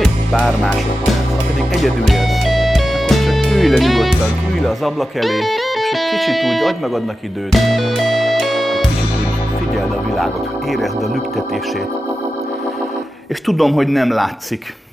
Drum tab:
CC |------------|x-----------|x-----------|
RD |xxxxxxxxxxxx|x--------xxx|------------|
SD |---o-oo--o--|---------o--|------------|
BD |o-----o-o---|o--------o--|o-----------|